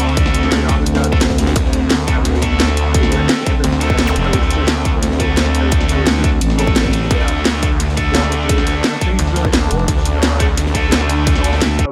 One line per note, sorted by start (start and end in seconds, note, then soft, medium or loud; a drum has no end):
0.00 0.50 D2 medium
0.00 11.86 D3 medium
0.00 0.67 A3 medium
0.00 11.86 A3 medium
0.00 1.53 C4 medium
0.00 0.67 D4 medium
0.00 0.67 A4 medium
0.00 snare soft
0.09 ride medium
0.17 kick loud
0.17 closed hi-hat loud
0.17 ride medium
0.26 snare soft
0.26 snare medium
0.34 closed hi-hat medium
0.34 ride medium
0.43 snare soft
0.52 1.37 D2 loud
0.52 snare loud
0.52 closed hi-hat loud
0.52 ride medium
0.68 0.74 A3 medium
0.68 0.74 D4 medium
0.68 0.74 A4 loud
0.68 kick loud
0.68 closed hi-hat medium
0.68 ride medium
0.86 closed hi-hat loud
0.86 ride medium
0.95 snare loud
0.95 snare soft
0.95 ride medium
1.04 closed hi-hat medium
1.12 1.17 A3 medium
1.12 1.17 D4 medium
1.12 1.17 A4 loud
1.12 kick loud
1.12 ride medium
1.21 snare loud
1.21 closed hi-hat loud
1.21 ride medium
1.30 kick medium
1.30 snare loud
1.30 ride medium
1.38 1.54 D2 loud
1.38 snare loud
1.38 closed hi-hat medium
1.38 ride medium
1.47 snare loud
1.47 ride medium
1.56 1.89 D2 loud
1.56 7.08 C4 loud
1.56 kick loud
1.56 closed hi-hat loud
1.56 ride medium
1.64 snare soft
1.73 closed hi-hat medium
1.73 ride medium
1.89 3.28 D2 medium
1.89 snare loud
1.89 closed hi-hat loud
1.89 ride medium
2.08 2.12 A3 medium
2.08 2.12 D4 medium
2.08 2.12 A4 loud
2.08 kick loud
2.08 closed hi-hat medium
2.08 ride medium
2.25 snare soft
2.25 closed hi-hat loud
2.25 ride medium
2.34 snare medium
2.42 3.44 A3 medium
2.42 3.44 D4 medium
2.42 3.44 A4 loud
2.42 kick medium
2.42 closed hi-hat medium
2.42 ride medium
2.60 snare loud
2.60 closed hi-hat medium
2.60 ride medium
2.68 snare soft
2.77 closed hi-hat medium
2.77 ride medium
2.94 kick loud
2.94 closed hi-hat loud
2.94 ride medium
3.03 snare medium
3.12 snare soft
3.12 closed hi-hat medium
3.12 ride medium
3.29 snare loud
3.29 closed hi-hat loud
3.29 ride loud
3.46 3.51 A3 medium
3.46 3.51 D4 medium
3.46 3.51 A4 loud
3.46 kick loud
3.46 closed hi-hat medium
3.46 ride medium
3.64 4.15 D2 loud
3.64 closed hi-hat medium
3.64 ride medium
3.72 snare soft
3.81 4.83 A3 medium
3.81 4.83 D4 medium
3.81 4.83 A4 medium
3.81 snare medium
3.81 closed hi-hat medium
3.81 ride medium
3.90 kick loud
3.90 ride soft
3.99 snare loud
3.99 closed hi-hat loud
3.99 ride medium
4.07 snare soft
4.07 zap medium
4.16 4.32 F1 loud
4.16 closed hi-hat medium
4.16 ride medium
4.24 ride soft
4.33 4.67 D2 loud
4.33 kick loud
4.33 closed hi-hat medium
4.33 ride medium
4.41 snare soft
4.51 closed hi-hat medium
4.51 ride medium
4.67 6.05 D2 loud
4.67 snare loud
4.67 closed hi-hat medium
4.67 ride medium
4.85 4.90 A3 medium
4.85 4.90 D4 medium
4.85 4.90 A4 loud
4.85 kick loud
4.85 closed hi-hat medium
4.85 ride medium
5.03 snare soft
5.03 closed hi-hat medium
5.03 ride medium
5.11 snare medium
5.20 6.22 A3 medium
5.20 6.22 D4 medium
5.20 6.22 A4 medium
5.20 kick medium
5.20 closed hi-hat medium
5.20 ride medium
5.37 snare loud
5.37 closed hi-hat loud
5.37 ride medium
5.46 snare medium
5.55 closed hi-hat medium
5.55 ride medium
5.71 kick loud
5.71 closed hi-hat medium
5.71 ride medium
5.81 snare soft
5.88 snare soft
5.88 closed hi-hat medium
5.88 ride medium
6.06 6.40 D2 medium
6.06 snare loud
6.06 closed hi-hat medium
6.06 ride medium
6.24 6.29 A3 medium
6.24 6.29 D4 medium
6.24 6.29 A4 loud
6.24 kick loud
6.24 closed hi-hat medium
6.24 ride medium
6.41 7.09 A1 medium
6.41 closed hi-hat medium
6.41 ride medium
6.50 snare soft
6.58 7.61 A3 medium
6.58 7.61 D4 medium
6.58 7.61 A4 medium
6.58 snare soft
6.58 closed hi-hat medium
6.58 ride medium
6.67 kick loud
6.67 ride soft
6.76 snare loud
6.76 closed hi-hat medium
6.76 ride medium
6.84 kick medium
6.84 snare soft
6.93 closed hi-hat medium
6.93 ride medium
7.02 snare soft
7.11 7.44 D2 loud
7.11 11.86 D4 loud
7.11 kick loud
7.11 closed hi-hat medium
7.11 ride medium
7.19 snare soft
7.28 closed hi-hat medium
7.28 ride medium
7.45 8.83 D2 medium
7.45 snare loud
7.45 closed hi-hat medium
7.45 ride medium
7.62 7.67 A3 medium
7.62 7.67 D4 medium
7.62 7.67 A4 loud
7.62 kick loud
7.62 closed hi-hat medium
7.62 ride medium
7.80 snare soft
7.80 closed hi-hat medium
7.80 ride medium
7.89 snare soft
7.97 8.99 A3 medium
7.97 8.99 D4 medium
7.97 8.99 A4 medium
7.97 kick medium
7.97 closed hi-hat medium
7.97 ride medium
8.14 snare loud
8.14 closed hi-hat medium
8.14 ride medium
8.23 snare soft
8.32 closed hi-hat medium
8.32 ride medium
8.49 kick loud
8.49 closed hi-hat medium
8.49 ride medium
8.58 snare soft
8.67 snare soft
8.67 closed hi-hat medium
8.67 ride medium
8.84 snare loud
8.84 closed hi-hat medium
8.84 ride medium
9.01 9.06 A3 medium
9.01 9.06 D4 medium
9.01 9.06 A4 loud
9.01 kick loud
9.01 closed hi-hat medium
9.01 ride medium
9.19 9.69 D2 loud
9.19 closed hi-hat medium
9.19 ride medium
9.27 snare soft
9.36 snare medium
9.36 closed hi-hat medium
9.36 ride medium
9.45 kick loud
9.45 ride soft
9.53 snare loud
9.53 closed hi-hat medium
9.53 ride medium
9.63 snare soft
9.70 9.87 F1 loud
9.70 closed hi-hat medium
9.70 ride medium
9.79 ride soft
9.88 10.21 D2 medium
9.88 kick loud
9.88 closed hi-hat medium
9.88 ride medium
9.97 snare soft
10.05 closed hi-hat medium
10.05 ride medium
10.22 11.60 D2 loud
10.22 snare loud
10.22 closed hi-hat loud
10.22 ride loud
10.40 10.45 A3 medium
10.40 10.45 D4 medium
10.40 10.45 A4 loud
10.40 kick loud
10.40 closed hi-hat medium
10.40 ride medium
10.57 snare soft
10.57 closed hi-hat loud
10.57 ride medium
10.66 snare medium
10.75 11.77 A3 medium
10.75 11.77 D4 medium
10.75 11.77 A4 medium
10.75 kick medium
10.75 closed hi-hat medium
10.75 ride medium
10.92 snare loud
10.92 closed hi-hat loud
10.92 ride medium
11.01 snare soft
11.09 closed hi-hat medium
11.09 ride medium
11.27 kick loud
11.27 closed hi-hat loud
11.27 ride medium
11.36 snare soft
11.44 closed hi-hat medium
11.44 ride medium
11.53 snare soft
11.62 11.86 D2 medium
11.62 snare loud
11.62 closed hi-hat loud
11.62 ride medium
11.79 11.84 A3 medium
11.79 11.84 D4 medium
11.79 11.84 A4 loud
11.79 kick loud
11.79 closed hi-hat medium